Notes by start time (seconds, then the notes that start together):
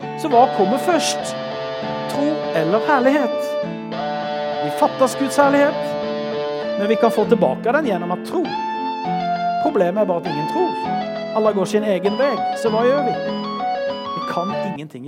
0.00 D3 A3 D4 F#4 A4
0.31 D5 F#5
0.60 A3 D4 F#4 D5 F#5
0.64 A4
0.91 D5 F#5
1.20 A3 D4 F#4 A4 C5 E5
1.50 D4 F#4 A4 C5 E5
1.81 D3 A3 D4 F#4 A4 C5 E5
2.13 A4 D5
2.41 A3 D4 F#4 A4 D5
2.71 D4 F#4 A4 D5
3.01 A3 D4 F#4 A4 D5
3.32 D4 F#4 A4
3.62 E3 A3 D4 E4 A4
3.92 D5 F#5
4.22 A3 D4 E4 A4 D5 F#5
4.51 D4 E4 A4 D5 F#5
4.81 A3 D4 E4 A4 C5 E5
5.12 D4 E4 A4 C5 E5
5.41 E3 A3 D4 E4 A4 C5 E5
5.72 A4 D5
6.01 A3 D4 E4 A4 D5
6.32 E4 A4 D5
6.36 D4
6.61 A3 D4 E4 A4 D5
6.92 D4 E4 A4
7.23 F3 A3 C4 F4 A4
7.82 A3 C4 F4 A4
8.42 A3 C4 F4 A4 A5
8.74 C4 F4 A4
9.04 F3 A3 C4 F4 A4 F#5
9.20 F5
9.36 F5
9.64 A3 C4 F4 A4
9.95 C4 F4 A4
10.23 A3 C4 F4 A4 A5
10.53 C4 F4 A4
10.83 E3 G#3 B3 C#4 B4 F#5
11.01 E5
11.16 E5
11.45 G#3 B3 C#4 B4
11.76 B3 C#4 B4
12.05 G#3 B3 C#4 B5
12.09 B4
12.22 C#6
12.37 F#5
12.52 C#5
12.66 E3 G#3 B3 C#4 B4 B5
12.82 C#6
12.98 F#5
13.14 C#5
13.25 G#3 B3 C#4 B4
13.29 B5
13.44 C#6
13.57 B3 C#4 B4 F#5
13.75 C#5
13.87 G#3 B3 C#4 B4 B5
14.06 C#6
14.16 B3 C#4 B4
14.22 D6
14.47 D3 A3 D4 F#4 A4
14.53 D5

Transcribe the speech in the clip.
Så hva kommer først? Tro eller herlighet? Vi fattes Guds herlighet, men vi kan få tilbake den gjennom å tro. Problemet er bare at ingen tror. Alle går sin egen vei. Så hva gjør vi? Vi kan ingenting